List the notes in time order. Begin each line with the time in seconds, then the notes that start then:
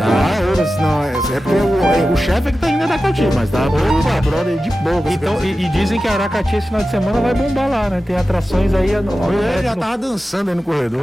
Already playing: G2
0.06 G3 A3 C4 D#4, snare
0.10 G5
0.20 F2 A5, brush sweep, kick, snare
0.42 C5, kick
0.54 G2, kick, snare, hi-hat pedal
0.58 D#5
0.76 G5, snare
0.88 D#2, brush sweep, kick, snare
0.93 A5
1.00 snare
1.12 C6, snare
1.23 C2, kick, snare, hi-hat pedal
1.45 F3 G#3 C4 D4, snare
1.58 A#1, brush sweep, kick, snare
1.63 F5
1.80 F3 G#3 C4 D4 G5
1.92 C2, kick, snare, hi-hat pedal
1.98 F5
2.03 A#1
2.15 G#1, kick, snare
2.27 D2, brush sweep, kick, snare
2.49 kick
2.62 A#1, kick, snare, hi-hat pedal
2.67 G5
2.84 G#5, snare
2.96 C2, brush sweep, kick, snare
3.01 G5
3.18 D#3 G3 A#3 D4
3.30 G1, kick, snare, hi-hat pedal
3.52 D#3 G3 A3 D4, snare
3.64 F1
3.69 A5
3.77 snare
3.88 A#5, floor tom
3.99 C2, snare, hi-hat pedal
4.05 A5
4.22 kick, crash
4.31 A#1 C#5, kick
4.35 D5, brush sweep, snare
4.58 F5
4.69 G2 G5, kick, snare, hi-hat pedal
4.92 F5, kick, snare
5.04 F2 G5, brush sweep, kick, snare
5.26 G#5, snare
5.39 E2, kick, snare, hi-hat pedal
5.51 snare
5.62 G5, snare
5.74 D#2 F3 G3 A#3 C#4 G#5, brush sweep, kick, snare
5.97 A#5, snare
6.08 F2 C6, kick, snare, hi-hat pedal
6.31 A#5, snare
6.43 D#2 G5, brush sweep, kick, snare
6.78 C2 F5, kick, snare, hi-hat pedal
6.94 D5
7.01 D#5, snare
7.12 A#1 F3 G#3 C4 D4 F5, brush sweep, kick, snare
7.35 F5, kick, ride
7.46 G#1, hi-hat pedal
7.70 snare
7.82 A#1, brush sweep, kick, snare
8.17 G1, kick, snare, hi-hat pedal
8.39 snare
8.50 F1 G3 G#3 C4 D#4, brush sweep, kick, snare
8.86 G#1, kick, snare, hi-hat pedal
9.07 F3 G#3 C4 D4, snare
9.20 A#1, brush sweep, kick, snare
9.55 C2, kick, snare, hi-hat pedal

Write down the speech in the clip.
Ah, ouro, senão é, é porque o, é, o chefe é que tá indo da Cati, mas dá pra ir Opa! da Brother de essa Então, e, e dizem que Aracati esse final de semana vai bombar lá, né? Tem atrações aí. a- a- Ele já tava dançando aí no corredor.